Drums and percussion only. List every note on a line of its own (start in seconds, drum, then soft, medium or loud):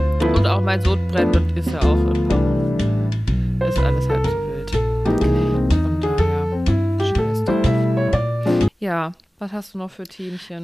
0.20 ride medium
0.36 kick soft
0.36 ride medium
0.85 kick soft
0.85 hi-hat pedal medium
0.85 ride medium
1.17 ride soft
1.33 kick soft
1.33 ride medium
1.66 snare medium
1.81 kick soft
1.81 hi-hat pedal medium
1.81 ride medium
2.15 ride medium
2.30 kick soft
2.30 ride medium
2.79 kick soft
2.79 hi-hat pedal medium
2.79 ride medium
3.12 ride soft
3.27 kick soft
3.27 ride medium
3.75 kick soft
3.75 hi-hat pedal medium
3.75 ride medium
4.24 kick soft
4.24 ride medium
4.72 kick soft
4.72 hi-hat pedal medium
4.72 ride medium
5.05 ride soft
5.21 kick soft
5.21 ride medium
5.70 kick soft
5.70 hi-hat pedal medium
5.70 ride medium
6.03 ride soft
6.18 kick soft
6.18 ride medium
6.66 kick soft
6.66 hi-hat pedal medium
6.66 ride medium
6.99 ride soft
7.15 kick soft
7.15 ride medium
7.64 kick soft
7.64 hi-hat pedal medium
7.64 ride medium
8.12 kick soft
8.12 ride medium
8.60 kick soft
8.60 hi-hat pedal medium
8.60 ride medium